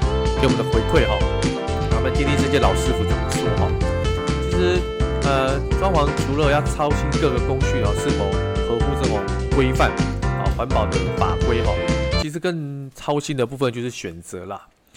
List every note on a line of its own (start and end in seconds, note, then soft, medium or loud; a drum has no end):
0.00 0.19 C2 loud
0.00 1.88 G3 medium
0.00 0.21 G3 medium
0.00 1.89 C4 medium
0.00 0.21 C4 medium
0.00 1.89 E4 medium
0.00 0.21 E4 medium
0.00 1.41 A4 medium
0.00 0.22 C5 medium
0.00 1.41 A5 loud
0.00 kick loud
0.00 closed hi-hat medium
0.00 tambourine medium
0.04 0.47 A4 loud
0.25 kick loud
0.25 closed hi-hat medium
0.25 tambourine medium
0.36 0.46 C2 loud
0.36 0.56 G3 medium
0.36 0.57 C4 medium
0.36 0.57 E4 medium
0.36 0.57 C5 medium
0.36 snare soft
0.49 0.66 C3 loud
0.49 0.59 C4 medium
0.49 0.59 E4 medium
0.49 0.59 G4 medium
0.49 0.99 A4 loud
0.49 0.59 C5 loud
0.49 snare loud
0.49 clap medium
0.49 closed hi-hat medium
0.49 tambourine medium
0.72 0.91 G1 medium
0.72 0.99 G3 medium
0.72 0.99 C4 medium
0.72 0.99 E4 medium
0.72 0.99 C5 medium
0.72 kick medium
0.72 closed hi-hat medium
0.72 tambourine medium
0.96 1.14 C2 medium
0.96 1.22 C5 loud
0.96 kick medium
0.96 closed hi-hat medium
0.96 tambourine soft
1.20 1.47 G1 medium
1.20 1.40 G3 medium
1.20 1.40 C4 medium
1.20 1.40 E4 medium
1.20 1.68 A#4 loud
1.20 1.40 C5 medium
1.20 kick loud
1.20 closed hi-hat medium
1.20 tambourine soft
1.43 1.54 C4 medium
1.43 1.54 E4 medium
1.43 1.91 G4 medium
1.43 1.54 G4 loud
1.43 1.55 C5 loud
1.43 1.91 G5 medium
1.43 snare loud
1.43 clap loud
1.43 closed hi-hat medium
1.43 tambourine loud
1.56 1.76 G3 medium
1.56 1.76 C4 medium
1.56 1.76 E4 medium
1.56 1.76 D5 medium
1.67 1.77 E1 medium
1.67 3.30 A4 loud
1.67 closed hi-hat medium
1.67 tambourine medium
1.80 1.89 G1 medium
1.80 snare soft
1.91 2.09 F1 loud
1.91 2.11 F3 medium
1.91 3.79 F3 medium
1.91 3.79 A3 medium
1.91 2.11 C4 medium
1.91 2.11 E4 medium
1.91 3.79 F4 medium
1.91 3.08 F4 medium
1.91 2.11 A4 medium
1.91 3.08 F5 loud
1.91 kick loud
1.91 closed hi-hat medium
1.91 tambourine medium
2.15 kick medium
2.15 closed hi-hat medium
2.15 tambourine medium
2.26 2.41 F1 loud
2.26 2.46 F3 loud
2.26 2.46 C4 medium
2.26 2.46 E4 medium
2.26 2.46 A4 loud
2.26 snare soft
2.38 2.57 F2 loud
2.38 2.49 C4 medium
2.38 2.49 E4 medium
2.38 2.49 A4 loud
2.38 2.49 C5 medium
2.38 snare loud
2.38 clap medium
2.38 closed hi-hat medium
2.38 tambourine medium
2.62 2.81 C2 medium
2.62 2.89 F3 medium
2.62 2.89 C4 medium
2.62 2.89 E4 medium
2.62 2.89 A4 medium
2.62 kick medium
2.62 closed hi-hat medium
2.62 tambourine medium
2.86 kick medium
2.86 closed hi-hat medium
2.98 3.07 F2 medium
3.09 3.19 C2 medium
3.09 3.29 F3 medium
3.09 3.30 C4 medium
3.09 3.30 E4 medium
3.09 3.80 G4 medium
3.09 3.30 A4 loud
3.09 3.80 G5 medium
3.09 kick medium
3.09 closed hi-hat medium
3.09 tambourine soft
3.22 3.31 F1 medium
3.32 3.44 C4 medium
3.32 3.44 E4 medium
3.32 3.44 A4 medium
3.32 3.57 A4 loud
3.32 3.44 C5 medium
3.32 snare medium
3.32 clap loud
3.32 tambourine loud
3.45 3.55 A1 medium
3.45 3.65 F3 medium
3.45 3.65 C4 medium
3.45 3.65 E4 medium
3.45 3.66 A4 medium
3.45 high tom medium
3.57 3.66 F1 medium
3.57 3.84 G4 medium
3.57 mid tom loud
3.57 tambourine soft
3.69 3.78 G1 medium
3.69 floor tom medium
3.81 4.16 F1 loud
3.81 4.01 F3 medium
3.81 7.59 F3 medium
3.81 5.70 A3 medium
3.81 4.01 C4 medium
3.81 4.01 D4 medium
3.81 5.70 D4 medium
3.81 4.01 A4 medium
3.81 4.04 C5 loud
3.81 kick loud
3.81 closed hi-hat medium
3.81 tambourine medium
4.04 4.65 A4 loud
4.04 kick loud
4.04 closed hi-hat medium
4.04 tambourine medium
4.17 4.37 F3 medium
4.17 4.37 C4 medium
4.17 4.37 D4 medium
4.17 4.37 A4 medium
4.28 4.46 C2 medium
4.28 4.39 A3 medium
4.28 4.39 D4 medium
4.28 4.39 F4 medium
4.28 4.39 C5 medium
4.28 snare medium
4.28 clap medium
4.28 closed hi-hat medium
4.28 tambourine medium
4.51 4.70 F2 loud
4.51 4.79 F3 medium
4.51 4.79 C4 medium
4.51 4.79 D4 medium
4.51 4.79 A4 medium
4.51 kick medium
4.51 closed hi-hat medium
4.51 tambourine medium
4.70 4.77 G#4 medium
4.75 5.24 A4 loud
4.75 kick medium
4.75 closed hi-hat medium
4.88 muted fingered electric bass stroke soft
5.00 5.36 C2 medium
5.00 5.20 F3 medium
5.00 5.20 C4 medium
5.00 5.20 D4 medium
5.00 5.20 E4 medium
5.00 kick medium
5.00 closed hi-hat medium
5.00 tambourine soft
5.23 5.34 A3 medium
5.23 5.34 D4 medium
5.23 5.34 F4 medium
5.23 5.47 G4 medium
5.23 5.34 C5 medium
5.23 snare loud
5.23 clap medium
5.23 closed hi-hat medium
5.23 tambourine loud
5.35 5.55 F3 medium
5.35 5.55 C4 medium
5.35 5.55 D4 medium
5.35 5.56 A4 medium
5.47 5.65 A#1 medium
5.47 6.39 G4 medium
5.47 closed hi-hat medium
5.47 tambourine medium
5.70 6.07 C2 medium
5.70 5.91 G3 medium
5.70 7.60 A#3 medium
5.70 7.59 C4 medium
5.70 5.91 C4 medium
5.70 5.91 F4 medium
5.70 5.91 A#4 medium
5.70 kick loud
5.70 closed hi-hat medium
5.70 tambourine medium
5.95 kick loud
5.95 closed hi-hat medium
5.95 tambourine medium
6.06 6.27 G3 medium
6.06 6.27 C4 medium
6.06 6.27 F4 medium
6.06 6.27 A#4 medium
6.06 snare soft
6.06 closed hi-hat medium
6.18 6.36 G1 medium
6.18 6.29 A#3 medium
6.18 6.29 F4 medium
6.18 6.29 G4 medium
6.18 6.30 C5 medium
6.18 snare loud
6.18 clap medium
6.18 closed hi-hat medium
6.18 tambourine medium
6.31 snare soft
6.42 6.69 C3 loud
6.42 6.69 G3 medium
6.42 6.69 C4 medium
6.42 6.69 F4 medium
6.42 6.69 A4 medium
6.42 kick medium
6.42 closed hi-hat medium
6.42 tambourine medium
6.66 kick medium
6.66 closed hi-hat medium
6.66 tambourine soft
6.90 6.99 G2 medium
6.90 7.10 G3 medium
6.90 7.10 C4 medium
6.90 7.10 F4 medium
6.90 7.10 A#4 medium
6.90 kick medium
6.90 closed hi-hat medium
6.90 tambourine soft
7.01 7.28 C2 medium
7.13 7.24 A#3 medium
7.13 7.24 F4 medium
7.13 7.25 G4 medium
7.13 7.37 A4 medium
7.13 7.25 C5 medium
7.13 snare medium
7.13 clap loud
7.13 closed hi-hat medium
7.13 tambourine loud
7.26 7.46 G3 medium
7.26 7.46 C4 medium
7.26 7.46 F4 medium
7.26 7.46 C5 medium
7.37 7.55 F1 medium
7.37 7.61 G4 medium
7.37 kick medium
7.37 closed hi-hat medium
7.37 tambourine medium
7.61 7.97 G1 loud
7.61 10.44 F3 medium
7.61 7.81 G3 medium
7.61 9.50 G3 medium
7.61 9.50 B3 medium
7.61 7.81 D4 medium
7.61 7.82 F4 medium
7.61 7.82 B4 medium
7.61 7.88 B4 loud
7.61 kick loud
7.61 closed hi-hat medium
7.61 tambourine medium
7.85 8.57 A4 loud
7.85 kick medium
7.85 closed hi-hat medium
7.85 tambourine medium
7.97 8.17 G3 medium
7.97 8.17 D4 medium
7.97 8.17 F4 medium
7.97 8.17 B4 medium
7.97 snare soft
8.08 8.26 D2 medium
8.08 8.19 G3 medium
8.08 8.19 D4 medium
8.08 8.19 F4 medium
8.08 8.20 B4 loud
8.08 snare loud
8.08 clap medium
8.08 closed hi-hat medium
8.08 tambourine medium
8.32 8.50 G2 loud
8.32 8.59 G3 medium
8.32 8.59 D4 medium
8.32 8.60 F4 medium
8.32 8.60 D5 medium
8.32 kick medium
8.32 closed hi-hat medium
8.32 tambourine medium
8.55 9.01 A4 loud
8.55 kick medium
8.55 closed hi-hat medium
8.55 tambourine soft
8.69 muted fingered electric bass stroke soft
8.80 9.16 D2 medium
8.80 9.00 G3 medium
8.80 9.00 D4 medium
8.80 9.00 F4 medium
8.80 9.00 G4 medium
8.80 kick medium
8.80 closed hi-hat medium
9.03 9.14 G3 medium
9.03 9.14 D4 medium
9.03 9.14 F4 medium
9.03 9.26 G4 medium
9.03 9.15 B4 medium
9.03 snare medium
9.03 clap loud
9.03 closed hi-hat medium
9.03 tambourine loud
9.15 9.35 G3 medium
9.15 9.35 D4 medium
9.15 9.36 F4 medium
9.15 9.35 B4 medium
9.27 9.45 B1 medium
9.27 10.19 G4 medium
9.27 closed hi-hat medium
9.27 tambourine medium
9.39 closed hi-hat soft
9.51 9.87 C2 loud
9.51 9.71 G3 medium
9.51 10.44 A#3 medium
9.51 11.40 C4 medium
9.51 9.71 C4 medium
9.51 9.72 F4 medium
9.51 9.72 A#4 medium
9.51 kick loud
9.51 closed hi-hat medium
9.51 tambourine medium
9.75 kick loud
9.75 closed hi-hat medium
9.75 tambourine medium
9.88 10.07 G3 medium
9.88 10.07 C4 medium
9.88 10.07 F4 medium
9.88 10.07 A#4 medium
9.98 10.17 G1 medium
9.98 10.09 G3 medium
9.98 10.09 C4 medium
9.98 10.09 F4 medium
9.98 10.09 A#4 medium
9.98 snare loud
9.98 clap medium
9.98 closed hi-hat medium
9.98 tambourine medium
10.22 10.40 C3 loud
10.22 10.46 G3 medium
10.22 10.47 C4 medium
10.22 10.47 F4 medium
10.22 10.47 G4 medium
10.22 kick medium
10.22 closed hi-hat medium
10.22 tambourine medium
10.44 10.55 C2 medium
10.44 11.39 E3 medium
10.44 11.40 A#3 medium
10.44 kick medium
10.44 closed hi-hat medium
10.59 muted fingered electric bass stroke soft
10.70 10.88 E2 medium
10.70 10.90 G3 medium
10.70 10.90 C4 medium
10.70 10.90 E4 medium
10.70 10.90 A#4 medium
10.70 kick medium
10.70 closed hi-hat medium
10.70 tambourine soft
10.93 11.03 C2 medium
10.93 11.03 G3 medium
10.93 11.04 C4 medium
10.93 11.04 E4 medium
10.93 11.04 A#4 medium
10.93 11.20 A#4 loud
10.93 snare medium
10.93 clap loud
10.93 tambourine loud
11.06 11.26 G3 medium
11.06 11.26 C4 medium
11.06 11.26 E4 medium
11.06 11.26 A4 medium
11.06 high tom medium
11.17 11.35 G1 medium
11.17 11.67 A4 loud
11.17 mid tom medium
11.17 tambourine medium
11.29 floor tom medium
11.39 11.77 F1 loud
11.39 12.22 F3 medium
11.39 11.61 F3 medium
11.39 12.22 A3 medium
11.39 11.61 C4 medium
11.39 12.22 E4 medium
11.39 11.61 E4 medium
11.39 11.61 A4 medium
11.39 kick loud
11.39 crash medium
11.39 tambourine medium
11.65 12.15 C5 loud
11.65 kick medium
11.65 closed hi-hat medium
11.65 tambourine medium
11.77 11.96 F3 medium
11.77 11.96 C4 medium
11.77 11.97 E4 medium
11.77 11.97 A4 medium
11.88 12.06 C2 medium
11.88 11.98 A3 medium
11.88 11.99 C4 medium
11.88 11.99 E4 medium
11.88 11.99 A4 loud
11.88 snare loud
11.88 clap medium
11.88 closed hi-hat medium
11.88 tambourine medium
12.01 snare soft
12.11 12.22 F2 medium
12.11 12.22 F3 medium
12.11 12.22 C4 medium
12.11 12.22 E4 medium
12.11 12.22 A4 medium
12.11 12.22 D5 loud
12.11 kick medium
12.11 closed hi-hat medium
12.11 tambourine medium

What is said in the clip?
给我们的回馈哈，那我们听听这些老师傅怎么说哈。其实呃，装潢除了要操心各个工序啊是否合乎这种规范啊环保的法规哈，其实更操心的部分就是选择啦。